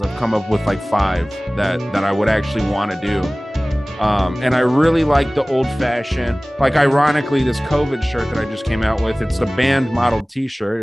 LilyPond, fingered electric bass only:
\new Staff \with { instrumentName = "Fingered electric bass" } { \clef bass \time 4/4 \key b \minor \tempo 4 = 94 b,,16 r8 a,,8 r16 d,8 r16 b,,16 b,8 r8 cis,8 | b,,16 r8 cis,8 r16 cis,8 r16 b,,16 b,8 b,16 r16 b,,16 a,,16 | d,16 r8 cis,8 r16 fis,8 r16 d,16 d8 r8 cis,8 | fis,,16 r8 e,,8 r16 fis,,8 r16 fis,,16 fis,8 fis,16 r16 fis,16 fis,,16 | }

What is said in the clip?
I've come up with like five that that I would actually want to do. Um, and I really like the old fashioned, like ironically, this COVID shirt that I just came out with. It's a band modeled T-shirt.